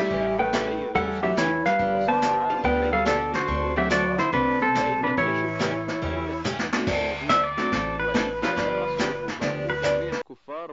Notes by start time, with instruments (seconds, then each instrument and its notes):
Already playing: hollow-body jazz guitar G3, honky-tonk piano G3 A3 C#4 E4, electric slide guitar G4 E5
0.10 upright bass A1, steel-string acoustic guitar C#3 E3 A3 C#4 G4, brush sweep, kick
0.39 hollow-body jazz guitar A3, electric slide guitar B4 G5
0.53 steel-string acoustic guitar C#3 E3 A3 C#4 G4, honky-tonk piano G3 A3 C#4 E4, snare, hi-hat pedal
0.95 upright bass E2, steel-string acoustic guitar C#3 E3 A3 C#4 G4, hollow-body jazz guitar G3, electric slide guitar A4 F#5, brush sweep, kick
1.23 hollow-body jazz guitar F#3, honky-tonk piano G3 A3 C#4 G4, electric slide guitar G4 E5
1.37 steel-string acoustic guitar C#3 E3 A3 C#4 G4, hollow-body jazz guitar E3, electric slide guitar E4 C#5, snare, hi-hat pedal
1.65 hollow-body jazz guitar G3, electric slide guitar B4 F5, snare
1.79 upright bass G1, steel-string acoustic guitar D3 F3 B3 D4 G4, brush sweep, kick
2.08 hollow-body jazz guitar B3, electric slide guitar C5 A5
2.22 steel-string acoustic guitar D3 F3 B3 D4 G4, snare, hi-hat pedal
2.49 honky-tonk piano G3 B3 D4 F4
2.63 upright bass D2, steel-string acoustic guitar D3 F3 B3 D4 G4, hollow-body jazz guitar B3, electric slide guitar B4 G5, brush sweep, kick
2.93 hollow-body jazz guitar G3, electric slide guitar A4 F5
3.05 hollow-body jazz guitar B2, steel-string acoustic guitar D3 F3 B3 D4 G4, electric slide guitar D4 A4, snare, hi-hat pedal
3.33 hollow-body jazz guitar D3, electric slide guitar F#4 C5, snare
3.48 upright bass D2, steel-string acoustic guitar D3 A3 C4 F#4 A4, brush sweep, kick
3.76 hollow-body jazz guitar F#3, honky-tonk piano A3 C4 D4 F#4, electric slide guitar G4 E5
3.90 steel-string acoustic guitar D3 A3 C4 F#4 A4, hollow-body jazz guitar F#3, electric slide guitar F#4 D5, snare, hi-hat pedal
4.18 hollow-body jazz guitar D3, electric slide guitar E4 C5, snare
4.32 upright bass C2, hollow-body jazz guitar C3, steel-string acoustic guitar D3 A3 C4 F#4 A4, electric slide guitar D4 B4, brush sweep, kick
4.62 hollow-body jazz guitar C3, electric slide guitar C4 A4
4.75 upright bass B1, steel-string acoustic guitar D3 A3 C4 F#4 A4, snare, hi-hat pedal
5.03 hollow-body jazz guitar C3, electric slide guitar D4 B4
5.17 upright bass A1, steel-string acoustic guitar C#3 E3 A3 C#4 G4, hollow-body jazz guitar E3, electric slide guitar E4 C#5, brush sweep, kick
5.59 steel-string acoustic guitar C#3 E3 A3 C#4 G4, snare, hi-hat pedal
5.88 snare
6.02 upright bass E2, steel-string acoustic guitar C#3 E3 A3 C#4 G4, brush sweep, kick
6.44 steel-string acoustic guitar C#3 E3 A3 C#4 G4, hi-hat pedal, mid tom
6.59 snare
6.72 honky-tonk piano A3 C4 D4 F#4, snare
6.87 upright bass D2, steel-string acoustic guitar D3 A3 C4 F#4 A4, brush sweep, kick, snare, crash
7.29 steel-string acoustic guitar D3 A3 C4 F#4 A4, pedal steel guitar E5, kick, snare, hi-hat pedal
7.43 pedal steel guitar D5
7.57 honky-tonk piano F#3 A3 C4 D4 F#4, snare
7.72 upright bass A1, steel-string acoustic guitar D3 A3 C4 F#4 A4, brush sweep, kick, snare
8.00 pedal steel guitar B4
8.14 steel-string acoustic guitar D3 A3 C4 F#4 A4, kick, snare, hi-hat pedal
8.42 honky-tonk piano F3 G3 B3 D4 F4, pedal steel guitar B4, snare
8.56 upright bass G1, steel-string acoustic guitar D3 F3 B3 D4 G4, brush sweep, kick, snare
8.98 steel-string acoustic guitar D3 F3 B3 D4 G4, kick, snare, hi-hat pedal
9.28 snare
9.41 upright bass D2, steel-string acoustic guitar D3 F3 B3 D4 G4, brush sweep, kick, snare
9.70 pedal steel guitar B4
9.82 steel-string acoustic guitar D3 F3 B3 D4 G4, kick, snare, hi-hat pedal
10.12 snare